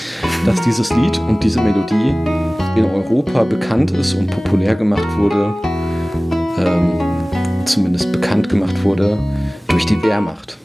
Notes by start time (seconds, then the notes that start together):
0.23 E2 F#4 B4
0.57 A#4
0.90 E2 E4 G#4
1.41 E2
1.58 E4 F#4
1.91 E4 G#4
2.09 E2
2.26 D#4
2.59 F#2 C#4
3.27 F#3 B3
3.78 F#2
3.95 B3
4.28 D#4
4.45 F#2
4.96 E2 F#4 A#4
5.31 G#4
5.64 E2 E4 F#4
6.14 E2
6.31 E4
6.66 D#4 G#4
6.82 E2
7.00 C#4
7.32 F#2 B3 C#4
8.01 F#3 B3
8.51 F#2
8.69 B3
9.02 D#4
9.19 C#2
9.69 E2 F#4 B4
10.03 A#4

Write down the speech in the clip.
dass dieses Lied und diese Melodie in Europa bekannt ist und populär gemacht wurde, ähm, zumindest bekannt gemacht wurde, durch die Wehrmacht.